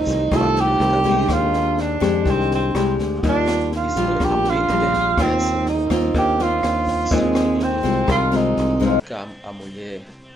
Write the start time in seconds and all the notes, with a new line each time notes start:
Already playing: D#3 A3 C4 D#4 F4
0.07 C2, kick, snare
0.31 C2 D#3 A3 C4 F4, kick, cross-stick, snare
0.36 A4
0.56 snare
0.60 G4
0.80 C2, snare
1.04 G#3 D4 G4, kick, snare
1.27 D#2 D#3 D4, kick, cross-stick, snare
1.33 F4
1.53 snare
1.78 D4, snare
2.00 F2 G#3 D4 G4, kick, cross-stick, snare
2.25 C2 D#3, kick, snare
2.30 C4
2.51 C4, snare
2.75 C2 G#3 D4 G4, cross-stick, snare
2.99 D2, kick, snare
3.23 D#2 D#3 G3 D4 F4, kick, snare
3.29 D4
3.48 cross-stick, snare
3.72 D4, snare
3.77 F4
3.96 A#1 G3 D4 F4, kick, snare
4.20 A#1 A#2, kick, cross-stick, snare
4.25 G4
4.44 snare
4.50 F4
4.68 A#1 G3 D4 F4, snare
4.93 kick, snare
5.17 D#2 D#3 A#3 C4 D#4 F4, kick, cross-stick, snare
5.22 C4
5.41 snare
5.66 D#4, snare
5.90 D#2 A#3 C4 F4, kick, cross-stick, snare
6.14 D#2 D#3 D4 G4, kick, snare
6.39 A#3 C4 F4, snare
6.63 D#2, cross-stick, snare
6.87 kick, snare
7.11 D#2 D#3 G#3 C4 F4, kick, snare
7.15 G#3
7.35 cross-stick, snare
7.59 C4, snare
7.83 C2 G#3 C4 F4, kick, snare
8.07 C2 D#3 F4, kick, cross-stick, snare
8.31 G#3 C4 F4, snare
8.36 D#4
8.56 C2 C4, snare
8.80 G#3 C4 D#4, kick, snare
8.85 F4